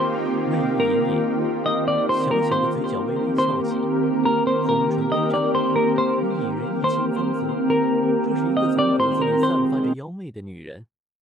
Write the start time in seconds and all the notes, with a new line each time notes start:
Already playing: D#3 A#3 C4 F4 G4 C5
0.80 A#4
1.44 D#3 A#3 C4 G4 A#4
1.66 D#5
1.88 D5
2.09 C5
2.31 A#4
2.52 C5
3.38 C5
4.25 A#4
4.47 C5
4.69 A#4
5.12 D#5
5.34 D5
5.55 C5
5.76 A#4
5.98 C5
6.84 C5
7.70 A#4
8.35 D#3 G#3 F4 G#4
8.57 D#5
8.79 D5
9.00 C5
9.22 A#4
9.43 C5